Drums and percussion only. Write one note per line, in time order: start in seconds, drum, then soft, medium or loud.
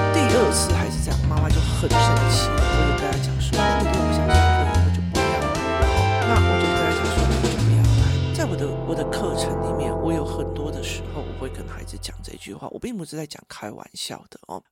0.29 snare medium
0.29 hi-hat pedal medium
0.29 ride medium
0.69 ride medium
1.10 floor tom medium
1.10 hi-hat pedal medium
1.24 floor tom medium
1.37 floor tom loud
1.50 kick medium
1.50 crash medium
1.90 snare medium
1.90 hi-hat pedal medium
1.90 ride loud
2.16 ride medium
2.57 kick loud
2.57 crash medium
2.72 hi-hat pedal medium
2.98 ride medium
3.12 ride medium
3.39 kick medium
3.53 snare medium
3.53 hi-hat pedal medium
3.53 ride medium
3.80 ride medium
3.93 ride medium
4.34 snare medium
4.34 hi-hat pedal medium
4.34 ride medium
4.74 ride medium
5.15 snare medium
5.15 hi-hat pedal medium
5.15 ride medium
5.42 ride medium
5.55 ride medium
5.82 kick medium
5.82 crash medium
5.96 hi-hat pedal medium
6.22 ride medium
6.36 ride medium
6.63 snare medium
6.76 hi-hat pedal medium
6.90 snare medium
7.04 snare medium
7.17 snare medium
7.30 snare medium
7.43 snare loud
7.58 snare medium
7.58 hi-hat pedal medium
7.84 kick medium
7.84 crash medium
7.98 kick medium
7.98 crash medium
8.24 cymbal swell medium